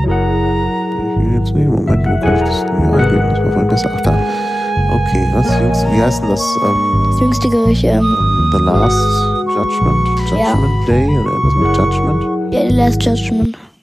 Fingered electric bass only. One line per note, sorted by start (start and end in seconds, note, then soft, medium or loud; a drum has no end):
0.08 0.67 F#1 loud
0.99 muted fingered electric bass stroke soft
1.16 1.76 G#1 medium
1.89 2.18 F#1 medium
2.25 2.54 E1 medium
2.78 2.98 D#2 medium
2.96 3.69 G#1 loud
3.69 3.98 A#1 medium
4.05 4.19 G#1 medium
4.77 5.06 F#1 medium
5.12 5.42 B1 medium
5.49 6.38 A#1 medium
6.75 muted fingered electric bass stroke soft
6.93 7.53 G#1 medium
7.65 8.10 A#1 medium
8.20 8.34 G#1 medium
8.38 8.67 D#2 medium
8.74 9.33 G#1 loud
9.64 muted fingered electric bass stroke soft
9.81 10.41 A#1 medium
10.54 10.83 G#1 medium
10.90 11.19 F#1 medium
11.43 11.58 C#2 medium
11.62 12.21 F#1 medium
12.52 muted fingered electric bass stroke soft
12.70 13.29 G#1 medium
13.42 13.45 F#1 medium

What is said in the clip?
Ich gehe jetzt nicht. Moment, wo kann ich das denn hier eingeben? Das war vorhin besser. Ach da. Okay, was jüngst? Wie heißt denn das? Ähm, Das jüngste Gericht, ähm, ähm, The Last Judgment? Ja. Judgment Day oder irgendwas mit Judgment? ja, The Last Judgment.